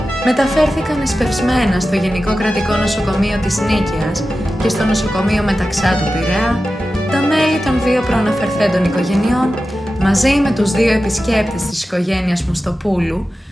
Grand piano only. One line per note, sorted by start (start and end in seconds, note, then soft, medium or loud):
0.37 0.49 C#3 medium
0.37 0.49 C#4 medium
0.37 0.49 C#5 medium
0.52 0.63 E3 medium
0.52 0.64 E4 medium
0.52 0.64 G4 medium
0.66 0.90 E3 medium
0.66 0.90 E4 medium
0.66 0.90 G4 medium
0.95 1.19 E3 medium
0.95 1.19 E4 medium
0.95 1.19 G4 medium
1.24 1.36 D3 medium
1.24 1.36 D4 medium
1.24 1.36 D5 medium
1.39 1.51 D3 medium
1.39 1.51 D4 medium
1.39 1.51 D5 medium
1.53 1.77 F#3 medium
1.53 1.78 F#4 medium
1.53 1.78 A4 medium
1.83 2.07 D3 medium
1.83 2.07 D4 medium
1.83 2.07 D5 medium
2.12 2.24 F#3 medium
2.12 2.24 F#4 medium
2.12 2.24 A4 medium
2.26 2.38 F#3 medium
2.26 2.38 F#4 medium
2.26 2.39 A4 medium
2.41 2.65 G#3 medium
2.41 2.65 G#4 medium
2.41 2.65 B4 medium
2.70 2.82 D3 medium
2.70 2.82 D4 medium
2.70 2.82 D5 medium
2.85 2.97 G#3 medium
2.85 2.97 G#4 medium
2.85 2.97 B4 medium
2.99 3.23 G#3 medium
2.99 3.24 G#4 medium
2.99 3.24 B4 medium
3.28 3.52 G#3 medium
3.28 3.52 G#4 medium
3.28 3.53 B4 medium
3.57 3.69 C#3 medium
3.57 3.70 C#4 medium
3.57 3.70 C#5 medium
3.72 3.84 C#3 medium
3.72 3.84 C#4 medium
3.72 3.85 C#5 medium
3.86 4.11 E3 medium
3.86 4.11 E4 medium
3.86 4.11 F#4 medium
4.16 4.40 C#3 medium
4.16 4.40 C#4 medium
4.16 4.40 C#5 medium
4.45 4.57 E3 medium
4.45 4.58 E4 medium
4.45 4.58 F#4 medium
4.59 4.72 E3 medium
4.59 4.72 E4 medium
4.59 4.72 F#4 medium
4.75 4.99 G3 medium
4.75 4.99 G4 medium
4.75 4.99 A4 medium
5.03 5.16 D3 medium
5.03 5.16 D4 medium
5.03 5.16 D5 medium
5.18 5.30 G3 medium
5.18 5.31 G4 medium
5.18 5.31 A4 medium
5.33 5.57 G3 medium
5.33 5.57 G4 medium
5.33 5.58 A4 medium
5.62 5.86 G3 medium
5.62 5.86 G4 medium
5.62 5.87 A4 medium
5.91 6.03 D3 medium
5.91 6.04 D4 medium
5.91 6.04 D5 medium
6.06 6.18 D3 medium
6.06 6.19 D4 medium
6.06 6.19 D5 medium
6.22 6.45 F#3 medium
6.22 6.45 F#4 medium
6.22 6.46 A4 medium
6.51 6.75 D3 medium
6.51 6.75 D4 medium
6.51 6.75 D5 medium
6.79 6.91 F#3 medium
6.79 6.92 F#4 medium
6.79 6.92 A4 medium
6.95 7.07 F#3 medium
6.95 7.07 F#4 medium
6.95 7.07 A4 medium
7.09 7.33 F#3 medium
7.09 7.33 F#4 medium
7.09 7.33 G4 medium
7.38 7.50 D3 medium
7.38 7.50 D4 medium
7.38 7.50 D5 medium
7.53 7.65 F#3 medium
7.53 7.65 F#4 medium
7.53 7.65 G4 medium
7.68 7.92 F#3 medium
7.68 7.92 F#4 medium
7.68 7.92 G4 medium
7.97 8.21 F#3 medium
7.97 8.21 F#4 medium
7.97 8.21 G4 medium
8.26 8.38 C#3 medium
8.26 8.38 C#4 medium
8.26 8.38 C#5 medium
8.41 8.53 C#3 medium
8.41 8.53 C#4 medium
8.55 8.79 E3 medium
8.55 8.79 E4 medium
8.55 8.79 G4 medium
8.85 9.08 C#3 medium
8.85 9.09 C#4 medium
8.85 9.09 C#5 medium
9.14 9.26 E3 medium
9.14 9.26 E4 medium
9.14 9.26 G4 medium
9.29 9.41 E3 medium
9.29 9.41 E4 medium
9.29 9.41 G4 medium
9.43 9.55 F#3 medium
9.43 9.55 F#4 medium
9.43 9.55 A4 medium
9.72 9.96 A3 medium
9.72 9.96 A4 medium
9.72 9.97 A5 medium
10.01 10.25 F#3 medium
10.01 10.25 F#4 medium
10.01 10.26 F#5 medium
10.30 10.54 D4 medium
10.30 10.54 D5 medium
10.30 10.54 D6 medium
10.60 10.72 A3 medium
10.60 10.72 A4 medium
10.60 10.72 A5 medium
10.75 10.86 D3 medium
10.75 10.87 D4 medium
10.75 10.87 D5 medium
10.89 11.13 A3 medium
10.89 11.13 A4 medium
10.89 11.13 A5 medium
11.18 11.42 E4 medium
11.18 11.42 E5 medium
11.18 11.42 E6 medium
11.47 11.71 A#3 medium
11.47 11.71 A#4 medium
11.47 11.72 A#5 medium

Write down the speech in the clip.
μεταφέρθηκαν εσπευσμένα στο Γενικό Κρατικό Νοσοκομείο της Νίκαιας και στο νοσοκομείο Μεταξά του Πειραιά, τα μέλη των δύο προαναφερθέντων οικογενειών, μαζί με τους δύο επισκέπτες της οικογένειας Μουστοπούλου,